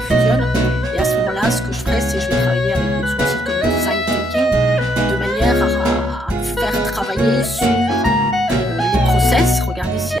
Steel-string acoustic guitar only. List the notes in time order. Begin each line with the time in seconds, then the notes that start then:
0.10 B2 F#3 A3 D#4 F#4
0.54 B2 F#3 A3 D#4 F#4
0.98 B2 F#3 A3 D#4 F#4
1.42 B2 F#3 A3 D#4 F#4
1.86 C#3 E3 B3 C#4 G#4
2.31 C#3 E3 B3 C#4 G#4
2.75 C#3 E3 B3 C#4 G#4
3.19 C#3 E3 B3 C#4 G#4
3.63 E3 G#3 B3 D#4 G#4
4.07 E3 G#3 B3 D#4 G#4
4.52 E3 G#3 B3 D#4 G#4
4.96 E3 G#3 B3 D#4 G#4
5.41 C#3 G#3 B3 F4 G#4
5.85 C#3 G#3 B3 F4 G#4
6.30 C#3 G#3 B3 F4 G#4
6.74 C#3 G#3 B3 F4 G#4
7.18 C#3 E3 A#3 C#4 F#4
7.61 C#3 E3 A#3 C#4 F#4
8.05 C#3 E3 A#3 C#4 F#4
8.49 C#3 E3 A#3 C#4 F#4
8.93 B2 F#3 A3 D#4 F#4
9.38 B2 F#3 A3 D#4 F#4
9.83 B2 F#3 A3 D#4 F#4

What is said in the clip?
fusionnent. Et à ce moment-là, ce que je ferai, c'est je vais travailler avec des outils comme le design thinking de manière à, faire travailler sur les process, regarder s'il